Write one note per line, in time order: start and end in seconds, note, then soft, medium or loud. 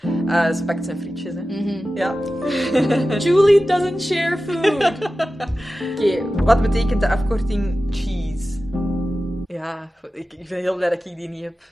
0.03 2.76 F3 medium
0.03 2.77 A3 medium
0.03 1.60 C4 medium
0.03 1.60 D4 medium
0.09 1.61 E4 medium
1.85 2.01 C4 soft
1.85 2.01 A4 soft
2.02 2.40 E4 soft
2.02 2.39 C5 medium
2.42 2.63 F4 soft
2.42 2.63 D5 medium
2.64 3.02 E4 soft
2.64 3.01 C5 soft
2.78 5.51 D#3 medium
2.78 5.13 A#3 soft
2.78 5.13 C4 soft
2.82 5.14 D4 soft
2.82 5.15 G4 medium
5.80 5.96 C4 soft
5.80 5.96 A4 medium
5.98 6.19 D4 soft
5.98 6.18 A#4 medium
6.20 6.57 A#3 soft
6.20 6.45 G4 medium
6.34 8.68 F3 medium
6.34 8.68 G#3 medium
6.34 8.69 C4 medium
6.39 9.46 F1 medium
6.39 8.70 D#4 medium
6.39 6.45 F4 soft
6.46 8.74 G4 medium
8.73 9.46 F3 soft
8.73 9.46 G#3 soft
8.73 9.46 C4 soft
8.73 9.46 D#4 soft
8.73 9.46 G4 soft